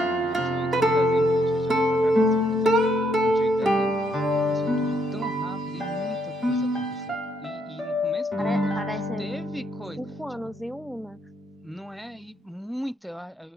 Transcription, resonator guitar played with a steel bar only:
0.00 0.33 F4 medium
0.35 0.74 F4 medium
0.73 0.81 B4 medium
0.82 1.69 A4 medium
1.70 2.65 A4 medium
2.66 2.83 A#4 medium
2.83 3.13 B4 medium
3.14 3.64 A4 medium
3.66 7.06 G4 medium

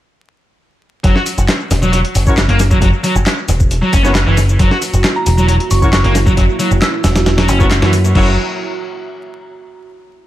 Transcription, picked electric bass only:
1.04 1.14 F#1 loud
1.38 1.47 F#1 loud
1.71 2.01 E1 loud
2.15 2.46 F#1 loud
2.49 2.79 F#1 medium
2.82 2.91 F#1 loud
3.15 3.24 F#1 loud
3.48 3.79 E1 loud
3.93 4.24 F#1 loud
4.26 4.57 F#1 loud
4.60 4.69 F#1 loud
4.93 5.02 F#1 loud
5.26 5.57 E1 loud
5.71 6.01 F#1 loud
6.04 6.34 F#1 loud
6.37 6.47 F#1 loud
6.71 6.80 F#1 loud
7.04 7.48 E1 loud
7.48 7.79 F#1 loud
7.82 8.12 F#2 medium
8.15 8.36 F#1 medium

